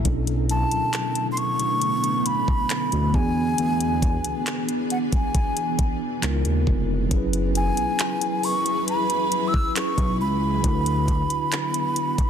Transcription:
0.02 B1 B2 D3 F#3 A3 B3 C#4, kick, closed hi-hat
0.07 D4 E4 A4
0.27 closed hi-hat
0.49 A5, closed hi-hat
0.71 D2, closed hi-hat
0.93 clap, closed hi-hat
1.15 closed hi-hat
1.32 C6
1.37 C#6, closed hi-hat
1.59 closed hi-hat
1.82 closed hi-hat
2.04 closed hi-hat
2.26 B5, closed hi-hat
2.48 kick
2.70 clap, closed hi-hat
2.92 D2, closed hi-hat
3.11 E2 E3 B3 D4 G#4 G#5, kick
3.17 F#4 G#4
3.58 E2, closed hi-hat
3.81 closed hi-hat
4.02 kick, closed hi-hat
4.24 C#2, closed hi-hat
4.47 clap, closed hi-hat
4.69 closed hi-hat
4.90 F#5, closed hi-hat
5.12 G#5, kick, closed hi-hat
5.35 kick, closed hi-hat
5.57 closed hi-hat
5.79 kick, closed hi-hat
6.22 C#2 C#3 G#3 B3 D#4 F4 A#4, clap, closed hi-hat
6.45 D#2, closed hi-hat
6.67 F1, kick
7.08 F#1 F#3 C#4 E4 G#4 B4, kick, closed hi-hat
7.14 G#4 B4
7.33 closed hi-hat
7.55 G#5, closed hi-hat
7.77 B1, closed hi-hat
7.99 clap, closed hi-hat
8.21 closed hi-hat
8.43 C#6, open hi-hat
8.66 closed hi-hat
8.88 B5, closed hi-hat
9.10 closed hi-hat
9.32 closed hi-hat
9.48 E6
9.54 kick
9.75 F#3 C#4 E4 G#4 B4 C#6, clap, closed hi-hat
9.98 B1, kick, closed hi-hat
10.21 C#2 B5
10.61 D2 D3 B3 D4 E4 F#4, kick, closed hi-hat
10.67 F#4 A#4
10.75 B4
10.86 closed hi-hat
11.08 kick, closed hi-hat
11.30 D2, closed hi-hat
11.52 clap, closed hi-hat
11.74 closed hi-hat
11.96 closed hi-hat
12.18 kick, closed hi-hat

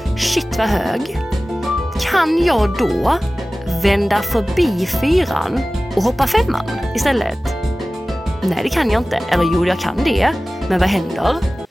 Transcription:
Already playing: C4 F4 A4 C5 D5 E5
0.05 A1 A2, kick, closed hi-hat
0.22 C4 F4 A4 C5 D5, cross-stick, closed hi-hat
0.36 F4 A4 C5 D5 G5, closed hi-hat
0.51 B3 F4 A4 F5, kick, cross-stick, closed hi-hat
0.69 D2 D3 D4 A4 B4 F5, kick, closed hi-hat
0.85 A4 B4 F5, cross-stick, closed hi-hat
0.99 B3 F4 A4, muted cavaquinho stroke, cross-stick, closed hi-hat
1.15 A4 B4 F5 A5, kick, closed hi-hat
1.32 D2 D3, kick, cross-stick, closed hi-hat
1.48 B3 F4 A4 B4 F5, closed hi-hat
1.63 D4 A4 B4 D5 F5, cross-stick, closed hi-hat
1.76 D#2 B3 E4 G#4 A4 B4 F5, kick, closed hi-hat
1.95 E2 E3 E4 G#4 B4 E5, kick, cross-stick, closed hi-hat
2.12 B3 E4 G#4 B4 E5, cross-stick, closed hi-hat
2.26 C5, muted cavaquinho stroke, closed hi-hat
2.39 E3 B3 E4 G#4 B4 E5, kick, cross-stick
2.58 B1 B2 D5, kick, closed hi-hat
2.74 G#4 B4 E5, cross-stick, closed hi-hat
2.89 B3 E4 G#4 B4 E5 G#5, closed hi-hat
3.04 kick, cross-stick, closed hi-hat
3.21 B1 E3 E4 G#4 B4 E5, kick, closed hi-hat
3.37 B3 E4 G#4 B4 E5, cross-stick, closed hi-hat
3.52 muted cavaquinho stroke, cross-stick, closed hi-hat
3.67 G#4 B4 E5, kick, closed hi-hat
3.85 E2 B2 B3 E4 G#4, kick, cross-stick, closed hi-hat
4.01 G#4 B4 E5, closed hi-hat
4.14 B3 E4 G#4 B4 E5, cross-stick, closed hi-hat
4.28 B1 G#4 B4 C5 E5, kick, closed hi-hat
4.47 A1 A2 E3 C4 E4 A4 C5 E5, kick, cross-stick, closed hi-hat
4.64 A4 C5 E5, cross-stick
4.78 E3 C4 E4, muted cavaquinho stroke, closed hi-hat
4.92 A2 A4 C5 E5, kick, cross-stick, closed hi-hat
5.11 E2 E3, kick, closed hi-hat
5.27 E3 C4 E4 A4 C5 E5, cross-stick, closed hi-hat
5.42 E4 A4 C5 E5, closed hi-hat
5.56 F3 C4 F5, kick, cross-stick, closed hi-hat
5.74 A1 A2 F4 A4 C5 E5, kick, closed hi-hat
5.91 A4 C5 E5, cross-stick, closed hi-hat
6.05 F3 C4, muted cavaquinho stroke, cross-stick, closed hi-hat
6.20 A4 C5, kick, closed hi-hat
6.37 A1 A2, kick, cross-stick, closed hi-hat
6.54 F3 C4 E4 A4 C5 E5, closed hi-hat
6.67 F4 A4 C5 E5 G5, cross-stick, closed hi-hat
6.81 A1 C4 F4 A4 C5 E5 A5, kick, closed hi-hat
7.00 D2 D3 F4 A4 C5 D5, kick, cross-stick, closed hi-hat
7.16 A4 C5 D5, cross-stick, closed hi-hat
7.31 muted cavaquinho stroke, closed hi-hat
7.44 D3 C4 F4 A4 C5 D5 F5, kick, cross-stick
7.63 D2 A2, kick, closed hi-hat
7.79 C4 F4 A4 C5 D5, cross-stick, closed hi-hat
7.93 F4 A4 C5 D5, closed hi-hat
8.08 B3 E4 A4 E5, kick, cross-stick, closed hi-hat
8.26 E2 E3 E4 A4 B4 E5, kick, closed hi-hat
8.42 A4 B4 E5, cross-stick, closed hi-hat
8.56 muted cavaquinho stroke, cross-stick, closed hi-hat
8.70 B3 E4 A4 B4 E5, kick, closed hi-hat
8.89 E2 E3, kick, cross-stick, closed hi-hat
9.05 B3 E4 A4 B4 E5, closed hi-hat
9.19 E4 A4 B4 E5, cross-stick, closed hi-hat
9.33 E2 A3 D4 A4 B4 D5 E5, kick, closed hi-hat
9.52 F2 F3 D4 A4 D5 F5, kick, cross-stick, closed hi-hat
9.69 A4 D5 F5, cross-stick
9.83 A3 D4 A4, muted cavaquinho stroke, closed hi-hat
9.96 F3 A4 D5 F5, kick, cross-stick, closed hi-hat
10.15 F2 F3, kick, closed hi-hat
10.31 A3 D4 A4 D5 F5, cross-stick, closed hi-hat
10.46 D4 A4 D5 F5, closed hi-hat
10.61 E5, kick, cross-stick, closed hi-hat
10.78 E2 E3 B3 E4 G#4 B4 E5, kick, closed hi-hat
10.95 G#4 B4 E5, cross-stick, closed hi-hat
11.09 B3 E4 G#4, muted cavaquinho stroke, cross-stick, closed hi-hat
11.24 G#4 B4 E5 G#5, kick, closed hi-hat
11.42 E2 B2, kick, cross-stick, closed hi-hat
11.58 B3 E4 G#4 B4 E5, closed hi-hat

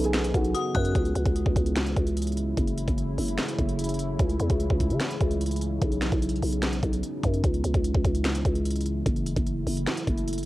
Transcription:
Already playing: B1 C#3 F#3 B3 D#4
0.04 G#4 G#5, closed hi-hat
0.13 finger snap, snare, closed hi-hat
0.24 closed hi-hat
0.34 B1 F#4 F#5, kick, closed hi-hat
0.44 closed hi-hat
0.55 F#4 F#5 D#6, closed hi-hat
0.75 F#2 F#6, kick, closed hi-hat
0.85 closed hi-hat
0.95 C#2 C#3 E3 G#3 E4, kick, closed hi-hat
1.05 closed hi-hat
1.15 C#2, closed hi-hat
1.26 C#2, kick, closed hi-hat
1.36 closed hi-hat
1.46 C#2, kick
1.56 C#2, kick, closed hi-hat
1.66 closed hi-hat
1.76 finger snap, snare, closed hi-hat
1.86 closed hi-hat
1.96 C#2, kick, closed hi-hat
2.07 closed hi-hat
2.17 closed hi-hat
2.22 closed hi-hat
2.27 closed hi-hat
2.32 closed hi-hat
2.37 closed hi-hat
2.57 F#1 F#3 A3, kick, closed hi-hat
2.67 closed hi-hat
2.78 closed hi-hat
2.88 F#1, kick, closed hi-hat
2.98 closed hi-hat
3.18 F#1, open hi-hat
3.28 closed hi-hat
3.38 finger snap, snare, closed hi-hat
3.48 closed hi-hat
3.59 F#1, kick, closed hi-hat
3.69 closed hi-hat
3.79 closed hi-hat
3.84 closed hi-hat
3.89 closed hi-hat
3.94 closed hi-hat
3.99 closed hi-hat
4.19 C#2 E3 G#3, kick, closed hi-hat
4.30 closed hi-hat
4.40 E2, closed hi-hat
4.50 C#2, kick, closed hi-hat
4.60 closed hi-hat
4.70 C#2, kick
4.80 kick, closed hi-hat
4.90 C#3, closed hi-hat
5.00 finger snap, snare, closed hi-hat
5.11 closed hi-hat
5.21 C#2, kick, closed hi-hat
5.31 closed hi-hat
5.41 closed hi-hat
5.46 closed hi-hat
5.51 closed hi-hat
5.56 closed hi-hat
5.61 closed hi-hat
5.82 B1 F#3 B3 D#4, kick, closed hi-hat
5.92 closed hi-hat
6.01 finger snap, snare, closed hi-hat
6.12 B1, kick, closed hi-hat
6.22 closed hi-hat
6.29 closed hi-hat
6.36 closed hi-hat
6.42 B1, open hi-hat
6.53 closed hi-hat
6.62 finger snap, snare, closed hi-hat
6.73 closed hi-hat
6.83 B1, kick, closed hi-hat
6.93 closed hi-hat
7.03 closed hi-hat
7.23 F#2, kick, closed hi-hat
7.34 closed hi-hat
7.44 C#2 E3 G#3 E4, kick, closed hi-hat
7.54 closed hi-hat
7.64 C#2, closed hi-hat
7.74 C#2, kick, closed hi-hat
7.84 closed hi-hat
7.94 C#2, kick
8.05 C#2, kick, closed hi-hat
8.15 closed hi-hat
8.24 finger snap, snare, closed hi-hat
8.35 closed hi-hat
8.45 C#2, kick, closed hi-hat
8.55 closed hi-hat
8.65 closed hi-hat
8.70 closed hi-hat
8.76 closed hi-hat
8.81 closed hi-hat
8.86 closed hi-hat
9.06 F#1 F#3 A3 E4, kick, closed hi-hat
9.16 closed hi-hat
9.26 closed hi-hat
9.36 F#1, kick, closed hi-hat
9.46 closed hi-hat
9.67 F#1, open hi-hat
9.77 closed hi-hat
9.86 finger snap, snare, closed hi-hat
9.97 closed hi-hat
10.07 F#1, kick, closed hi-hat
10.17 closed hi-hat
10.28 closed hi-hat
10.33 closed hi-hat
10.38 closed hi-hat

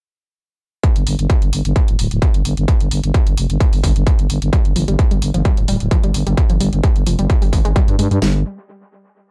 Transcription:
0.84 kick, closed hi-hat
0.96 G1, closed hi-hat
1.07 G1, open hi-hat
1.19 G1, closed hi-hat
1.30 kick, closed hi-hat
1.42 G1, closed hi-hat
1.53 G1, open hi-hat
1.65 G1, closed hi-hat
1.76 kick, closed hi-hat
1.88 D1, closed hi-hat
1.99 D1, open hi-hat
2.11 D1, closed hi-hat
2.22 kick, closed hi-hat
2.34 G1, closed hi-hat
2.45 G1, open hi-hat
2.57 G1, closed hi-hat
2.68 kick, closed hi-hat
2.80 G1, closed hi-hat
2.91 G1, open hi-hat
3.03 G1, closed hi-hat
3.14 kick, closed hi-hat
3.27 G1, closed hi-hat
3.37 F1, open hi-hat
3.50 G1, closed hi-hat
3.60 kick, closed hi-hat
3.73 G1, open hi-hat
3.84 G1, kick, open hi-hat
3.96 G1, closed hi-hat
4.07 kick, closed hi-hat
4.19 G1, closed hi-hat
4.30 G1, open hi-hat
4.42 G1, closed hi-hat
4.53 G3, kick, closed hi-hat
4.65 G1, closed hi-hat
4.76 G1 F3, open hi-hat
4.88 G1 G3, closed hi-hat
4.99 kick, closed hi-hat
5.11 G1 G3, closed hi-hat
5.22 G1, open hi-hat
5.34 G1 F3, closed hi-hat
5.45 G3, kick, closed hi-hat
5.57 D1, closed hi-hat
5.68 D1 G3, open hi-hat
5.80 D1, closed hi-hat
5.91 F3, kick, closed hi-hat
6.04 G1 G3, closed hi-hat
6.14 G1, open hi-hat
6.27 G1 G3, closed hi-hat
6.37 kick, closed hi-hat
6.50 G1 F3, closed hi-hat
6.60 G1 G3, open hi-hat
6.73 G1, closed hi-hat
6.84 G3, kick, closed hi-hat
6.96 G1, closed hi-hat
7.07 F1 F3, open hi-hat
7.19 G1 G3, closed hi-hat
7.30 kick, closed hi-hat
7.42 G1 G3, open hi-hat
7.53 G#1, kick, open hi-hat
7.65 G#1 G#3, closed hi-hat
7.76 G3, kick, closed hi-hat
7.88 G2, closed hi-hat
7.99 G2 G#3, open hi-hat
8.11 G2 G3, closed hi-hat
8.22 G1 G3, snare, open hi-hat

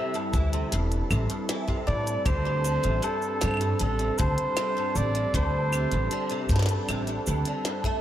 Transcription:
Already playing: C3 G3 C4 E4 A4 E5
0.14 G2, shaker
0.33 D2 E3, kick, shaker
0.53 C3, closed hi-hat, shaker
0.72 E1 G2, closed hi-hat, shaker
0.92 closed hi-hat, shaker
1.11 A1 C3, claves, shaker
1.30 G2, closed hi-hat, shaker
1.49 E3, snare, closed hi-hat, shaker
1.68 C3, kick
1.87 G2 A2 D5
2.07 closed hi-hat, shaker
2.25 D2 C3 G3 D4 C5, kick, closed hi-hat, claves, shaker
2.45 G2
2.64 D3, shaker
2.83 A1 C3, closed hi-hat, shaker
3.02 G2 A4, closed hi-hat, shaker
3.22 shaker
3.41 G2 C3, snare, claves, shaker
3.44 claves
3.48 claves
3.51 claves
3.54 claves
3.57 G2, closed hi-hat, claves, shaker
3.79 A1 D3 A4, closed hi-hat, shaker
3.99 C3, closed hi-hat, shaker
4.18 D2 G2 C5, kick, shaker
4.38 closed hi-hat
4.57 C3, snare, closed hi-hat, claves, shaker
4.77 G2
4.96 A1 D3 D5, shaker
5.15 C3, closed hi-hat, shaker
5.34 D2 G2 C5, kick, closed hi-hat, shaker
5.73 C3, claves, shaker
5.92 A1 G2, closed hi-hat, shaker
6.11 D3, closed hi-hat, shaker
6.30 C3, closed hi-hat, shaker
6.49 G2, kick, shaker
6.56 snare
6.59 snare
6.62 snare
6.66 snare, closed hi-hat, shaker
6.89 A1 C3, closed hi-hat, claves, shaker
7.07 G2, closed hi-hat, shaker
7.27 D2 G2, shaker
7.45 D3, closed hi-hat, shaker
7.65 G2, snare, closed hi-hat, shaker
7.84 A3, kick, closed hi-hat

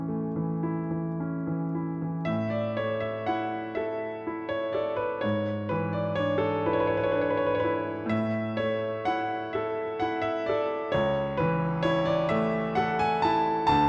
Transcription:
Already playing: A2 E3 C#4 C#5
0.08 A3
0.36 E3
0.63 E4
0.91 E3
1.20 C#4
1.47 E3
1.75 E4
2.02 E3
2.25 A2 E5
2.50 D5
2.77 A3 C#5
3.00 E5
3.26 E4 F#5
3.75 A4 E5
4.27 E4
4.49 C#5
4.73 A4 D5
4.96 B4
5.21 G#2 C#5
5.69 E3 B4
5.93 D5
6.15 D4 C#5
6.38 A4
6.66 E4 B4
6.73 C#5
6.80 B4
6.87 C#5
6.97 B4
7.03 C#5
7.12 D4 B4
7.21 C#5
7.30 B4
7.37 C#5
7.46 B4
7.55 C#5
7.60 B4
7.64 E4
8.06 A2 E5
8.57 A3 C#5
9.05 E4 F#5
9.53 A4 E5
10.00 E4 F#5
10.22 E5
10.46 A4 D5
10.92 C#2 C#5
11.37 E3 B4
11.83 E4 C#5
12.05 D5
12.29 A3 E5
12.75 A4 F#5
12.99 G#5
13.22 E4 A5
13.67 D2 A5

